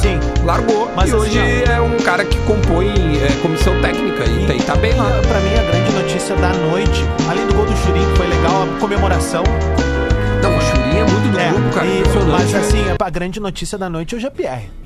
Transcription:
0.03 A#1 D3 A#3 C4 D4 F4 G#4, kick, closed hi-hat
0.20 snare
0.36 A#1, kick, closed hi-hat
0.51 C4 D4 F4 G#4, snare
0.68 snare, closed hi-hat
1.00 C2 G#4, kick, closed hi-hat
1.32 A#1 C4 D4 F4 G#4, closed hi-hat
1.66 D2 A#4, kick, closed hi-hat
1.99 snare, closed hi-hat
2.16 snare
2.31 F1 A#4, kick, open hi-hat
2.63 A#1 C4 D4 F4 G#4 A#4, kick, closed hi-hat
2.96 A#1 C4 D4 F4 G#4, kick, closed hi-hat
3.13 snare
3.29 snare, closed hi-hat
3.61 A#1 C4 C#4 F4 G#4, kick, closed hi-hat
3.67 D4
3.94 closed hi-hat
4.26 D2, kick, closed hi-hat
4.59 C5, snare, closed hi-hat
4.75 F2, kick
4.91 A#2, kick, open hi-hat
5.07 A#1
5.23 D#2 D#3 A#3 D4 F4 G4 D5, kick, crash
5.40 closed hi-hat
5.56 kick, closed hi-hat
5.72 A#2 A#3 D4 F4 G4, snare, closed hi-hat
5.89 C5, snare, closed hi-hat
6.05 closed hi-hat
6.21 A#4, closed hi-hat
6.37 D#2 A#3 D4 F4 G4, closed hi-hat
6.53 closed hi-hat
6.85 D#2 A#3 D4 F4 A#4, kick, closed hi-hat
7.02 closed hi-hat
7.19 D#3 G4, snare, closed hi-hat
7.34 A#3 D4 F4 G4, snare
7.50 D#2 G3 A#3 C#4 E4 G4 A#4, kick, closed hi-hat
7.67 A#1, closed hi-hat
7.83 D#2 G4, closed hi-hat
7.99 snare, closed hi-hat
8.16 kick, closed hi-hat
8.31 D#2 A#3 C#4 E4 A#4, snare, closed hi-hat
8.48 D#3, snare, closed hi-hat
8.80 closed hi-hat
8.96 D#2 A#3 C#4 E4 G4, closed hi-hat
9.13 closed hi-hat
9.45 D#2 A#3 C#4 E4 G4, kick, closed hi-hat
9.61 closed hi-hat
9.78 C#2 B4, snare, closed hi-hat
9.94 A#3 C#4 E4 G4, closed hi-hat
10.10 G#1 D#3 G#3 B3 D#4 G4 G#4 B4, kick, closed hi-hat
10.18 G#4
10.27 closed hi-hat
10.43 D#5, closed hi-hat
10.60 snare
10.75 kick, closed hi-hat
10.91 D#2 G#3 B3 D#4 B4, closed hi-hat
11.07 G#2 B4, snare, closed hi-hat
11.24 closed hi-hat
11.39 A#4, closed hi-hat
11.56 B2 G#3 B3 D#4 G#4, closed hi-hat
11.72 closed hi-hat
11.89 closed hi-hat
12.04 B1 G#3 B3 D#4 G#4, kick, closed hi-hat
12.21 closed hi-hat
12.38 G#2 G#4, snare, closed hi-hat
12.53 G#3 B3 D#4 G#4, snare, closed hi-hat
12.70 A#1 G#3 A#3 C4 D4 F4 G#4 C5, kick, crash
12.77 D#4
12.87 F1, closed hi-hat

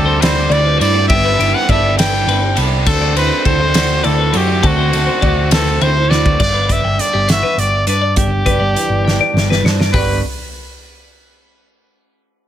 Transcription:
Already playing: D2 D3 G3 A3 C4 F#4 G4 A4
0.06 C5
0.19 D3 A3 C4 E4 F#4 C5 D5, ride
0.23 snare
0.38 G4
0.50 D2 A2 E4 D5, ride
0.65 G4 B4
0.78 G2 D3 A3 C4 E4 F#4 C5 D5, ride
0.94 G4 D5
1.08 G1 G2 G3 B3 D4 G4 E5, kick, ride
1.25 B4
1.38 G1 G3 B3 D4 E4 G4, ride
1.54 B4 F#5
1.68 G1 D3 G3 B3 D4 G4 D5 E5, kick, ride
1.97 G3 B3 D4 E4 G4 B4 G5, snare, ride
2.14 G4
2.25 G1 G2 D4
2.29 B4, ride
2.43 G4
2.56 C2 G3 B3 D4 E4 G4 A4, ride
2.85 D2 D3 A3 C4 F#4 A4 C5, kick, crash
3.02 D5
3.15 D2 D3 A3 C4 E4 F#4 B4 C5, ride
3.31 F#4
3.45 D2 D3 A3 C4 E4 F#4 A4 C5, kick, ride
3.58 F#4 C5
3.74 D3 A3 C4 F#4 D5, snare, ride
4.02 D2 A2 E4 A4 D5, ride
4.18 F#4 B4
4.33 F#2 D3 A3 C4 F#4 G4 C5, ride
4.47 D5
4.62 D2 D3 A3 C4 F#4 A4, kick, ride
4.66 F#4
4.78 C5
4.91 D2 D3 A3 C4 F#4 A4, ride
5.07 C5
5.21 D2 D3 A3 C4 F#4 D5, kick, ride
5.51 D3 A3 C4 F#4 A4 B4, snare, ride
5.66 A4
5.81 D2 A2 E4 C5, ride
5.95 F#4 A4
6.10 D2 D3 A3 C4 E4 F#4 B4 D5, snare
6.26 F#4, kick
6.39 G1 G2 D5, kick, crash
6.54 B4
6.69 B3 D5 E5, kick, closed hi-hat
6.83 G1 D4 G5
6.98 D3 D5, closed hi-hat
7.13 G1 G4
7.28 F#4 B4 E5, snare, closed hi-hat
7.43 B4
7.57 G1 G2 G4 D5, closed hi-hat
7.86 G2 D4 B4 D5, closed hi-hat
8.02 D5
8.16 G1 G2 G4 E5, kick, closed hi-hat
8.31 D5
8.46 D4 B4, kick, closed hi-hat
8.60 G1 D5
8.75 E3 D5, closed hi-hat
8.90 G1
9.05 D4 G5, snare
9.21 D5
9.33 G1 G2
9.37 snare
9.50 B4, snare
9.64 G2 D4 C5, snare
9.80 D5, snare
9.92 G1 G2 D3 B3 D4 G4 B4, kick, floor tom, open hi-hat
9.97 F#4

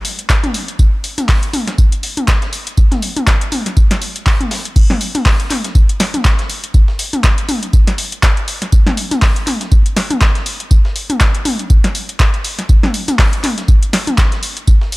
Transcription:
0.05 open hi-hat, tambourine
0.19 closed hi-hat
0.29 kick, snare, clap, tambourine
0.44 closed hi-hat, mid tom
0.54 open hi-hat, tambourine
0.68 closed hi-hat
0.79 kick, tambourine
1.04 open hi-hat, tambourine
1.18 closed hi-hat, mid tom
1.29 kick, snare, clap, open hi-hat
1.43 closed hi-hat
1.53 open hi-hat, mid tom, tambourine
1.67 snare, closed hi-hat
1.78 kick, tambourine
1.92 closed hi-hat
2.03 open hi-hat, tambourine
2.17 closed hi-hat, mid tom
2.28 kick, snare, clap, tambourine
2.42 snare, closed hi-hat
2.53 open hi-hat, tambourine
2.67 closed hi-hat
2.77 kick, tambourine
2.91 snare, closed hi-hat, mid tom
3.02 open hi-hat, tambourine
3.16 closed hi-hat, mid tom
3.27 kick, snare, clap, tambourine
3.41 closed hi-hat
3.52 open hi-hat, mid tom, tambourine
3.66 snare, closed hi-hat
3.77 kick, tambourine
3.91 snare, closed hi-hat
4.01 open hi-hat, tambourine
4.16 closed hi-hat
4.26 kick, snare, clap, open hi-hat
4.41 closed hi-hat, mid tom
4.51 snare, open hi-hat
4.65 closed hi-hat
4.76 kick, crash, tambourine
4.90 snare, mid tom
5.01 open hi-hat, tambourine
5.15 closed hi-hat, mid tom
5.25 kick, snare, clap, open hi-hat
5.40 closed hi-hat
5.50 clap, open hi-hat, mid tom, tambourine
5.64 snare, closed hi-hat
5.75 kick, tambourine
5.89 closed hi-hat
6.00 snare, open hi-hat, tambourine
6.14 closed hi-hat, mid tom
6.25 kick, snare, clap, tambourine
6.39 snare, closed hi-hat
6.49 open hi-hat, tambourine
6.64 closed hi-hat
6.74 kick, tambourine
6.88 snare
6.99 open hi-hat, tambourine
7.13 closed hi-hat, mid tom
7.24 kick, snare, clap, tambourine
7.38 closed hi-hat
7.49 open hi-hat, mid tom, tambourine
7.63 closed hi-hat
7.73 kick, tambourine
7.87 snare, closed hi-hat
7.98 open hi-hat, tambourine
8.12 closed hi-hat
8.23 kick, snare, clap, tambourine
8.37 closed hi-hat
8.48 open hi-hat, tambourine
8.62 snare, closed hi-hat
8.72 kick, tambourine
8.87 snare, mid tom
8.97 open hi-hat, tambourine
9.11 closed hi-hat, mid tom
9.22 kick, snare, clap, open hi-hat
9.36 closed hi-hat
9.47 clap, open hi-hat, mid tom, tambourine
9.61 snare, closed hi-hat
9.72 kick, tambourine
9.86 closed hi-hat
9.96 snare, open hi-hat, tambourine
10.11 closed hi-hat, mid tom
10.21 kick, snare, clap, tambourine
10.35 snare, closed hi-hat
10.46 open hi-hat, tambourine
10.60 closed hi-hat
10.71 kick, tambourine
10.85 snare
10.96 open hi-hat, tambourine
11.10 closed hi-hat, mid tom
11.20 kick, snare, clap, tambourine
11.35 closed hi-hat
11.45 open hi-hat, mid tom, tambourine
11.59 closed hi-hat
11.70 kick, tambourine
11.84 snare, closed hi-hat
11.95 open hi-hat, tambourine
12.09 closed hi-hat
12.19 kick, snare, clap, tambourine
12.34 closed hi-hat
12.44 open hi-hat, tambourine
12.59 snare, closed hi-hat
12.69 kick, tambourine
12.83 snare, mid tom
12.94 open hi-hat, tambourine
13.08 closed hi-hat, mid tom
13.19 kick, snare, clap, open hi-hat
13.33 closed hi-hat
13.44 clap, open hi-hat, mid tom, tambourine
13.58 snare, closed hi-hat
13.68 kick, tambourine
13.83 closed hi-hat
13.93 snare, open hi-hat, tambourine
14.07 closed hi-hat, mid tom
14.18 kick, snare, clap, tambourine
14.32 snare, closed hi-hat
14.43 open hi-hat, tambourine
14.57 closed hi-hat
14.67 kick, tambourine
14.81 snare
14.92 open hi-hat, tambourine

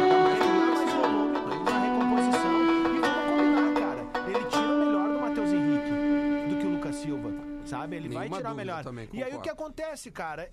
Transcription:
Already playing: D4 E4 F#4
0.10 A3 E4
0.26 A3 E4
0.41 A3 E4
0.72 A3 E4
0.82 E4
0.87 A3 D4 E4
1.03 A3 E4
1.35 A3 E4
1.51 A3 E4
1.66 B3 F#4
2.01 B3 F#4
2.17 B3 F#4
2.33 B3 E4 F#4
2.68 B3 F#4
2.85 B3 F#4
2.96 E4
3.03 B3 D4 F#4
3.38 B3 F#4
3.57 B3 F#4
3.76 B3 F#4
4.15 B3 F#4
4.34 B3 F#4
4.53 D3 A3 D4

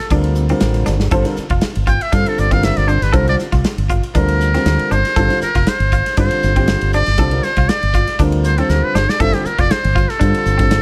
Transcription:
Already playing: A4
0.10 D2 D3 G3 C4 D4 F4 A#4, kick, hi-hat pedal, ride
0.24 ride
0.35 hi-hat pedal
0.49 D3 G3 C4 F4 A#4, ride
0.60 A1, snare, hi-hat pedal, ride
0.74 snare, ride
0.86 G1 D4, snare, hi-hat pedal
1.00 F4 C5, snare
1.11 G1 D3 G3 C4 F4 A4 C5, kick, hi-hat pedal, ride
1.25 D3 G3 C4 F4 A#4, snare, ride
1.36 F4 C5, muted fretless electric bass stroke, snare, hi-hat pedal
1.50 F1 F4, kick, ride
1.61 snare, hi-hat pedal, ride
1.75 G1, ride
1.87 F4 G5, kick, hi-hat pedal
2.01 E5, ride
2.12 G2 D3 G3 C4 D4 F4 A4 F5, kick, hi-hat pedal, ride
2.26 A4, ride
2.38 G1 D5, hi-hat pedal
2.51 D3 G3 C4 F4 A#4 F5, kick, snare, ride
2.63 E5, snare, hi-hat pedal, ride
2.77 G1 D5, snare, ride
2.88 D4 C5, hi-hat pedal
3.02 G1 F4 G4 B4, snare, ride
3.12 C2 D3 G3 C4 F4 A4 A#4 C5, kick, hi-hat pedal, ride
3.27 D3 G3 C4 F4 C5 D5, ride
3.39 F4 A4, snare, hi-hat pedal
3.52 C2 F4, kick, snare, ride
3.64 snare, hi-hat pedal, ride
3.78 G1, ride
3.90 F4, kick, hi-hat pedal
4.03 ride
4.14 D2 D3 G3 C4 D4 F4 A#4, kick, hi-hat pedal, ride
4.28 ride
4.41 hi-hat pedal
4.54 D3 G3 C4 F4 A#4, snare, ride
4.65 D2, snare, hi-hat pedal, ride
4.79 muted fretless electric bass stroke, ride
4.91 G1 D4 C5, hi-hat pedal
5.05 F4 A#4, snare, ride
5.16 G1 D3 G3 C4 F4 A4, kick, hi-hat pedal, ride
5.30 D3 G3 C4 F4 G4, snare, ride
5.41 F4 A4 A#4, muted fretless electric bass stroke, snare, hi-hat pedal
5.55 F1 F4, kick, snare, ride
5.67 C5, snare, hi-hat pedal, ride
5.80 G1, ride
5.92 F4, kick, hi-hat pedal
6.06 snare, ride
6.17 G2 D3 G3 C4 D4 F4 C5, kick, hi-hat pedal, ride
6.31 ride
6.43 G1, hi-hat pedal
6.56 D3 G3 C4 F4 G4, kick, ride
6.68 snare, hi-hat pedal, ride
6.81 G1, ride
6.93 D4 D5, hi-hat pedal
7.06 G1 F4 G4, snare, ride
7.18 C2 D3 G3 C4 F4 A4, kick, hi-hat pedal, ride
7.31 D3 G3 C4 F4 A#4, ride
7.43 F4 C5, snare, hi-hat pedal
7.56 C2 F4, kick, snare, ride
7.69 D5, snare, hi-hat pedal, ride
7.83 G1, ride
7.94 F4, kick, hi-hat pedal
8.07 snare, ride
8.19 D2 D3 G3 C4 D4 F4 A#4, kick, hi-hat pedal, ride
8.32 ride
8.44 C5, hi-hat pedal
8.58 D3 G3 C4 F4 A4 C5, ride
8.69 D2 A#4, snare, hi-hat pedal
8.84 B4
8.95 G1 D4 C5, snare, hi-hat pedal
9.08 F4 A4 D5, snare
9.20 G1 D3 G3 C4 F4 A4 E5, kick, hi-hat pedal, ride
9.33 D3 G3 C4 F4 G4 A4, snare, ride
9.45 F4 A#4, muted fretless electric bass stroke, hi-hat pedal
9.58 F1 F4 D5, kick, snare, ride
9.71 C5, snare, hi-hat pedal, ride
9.84 G1, ride
9.95 F4, kick, hi-hat pedal
10.09 A4, snare, ride
10.19 G2 D3 G3 C4 D4 F4 C5, kick, hi-hat pedal, ride
10.34 ride
10.46 G1, hi-hat pedal
10.58 D3 G3 C4 F4 A4, kick, snare, ride
10.71 snare, hi-hat pedal, ride

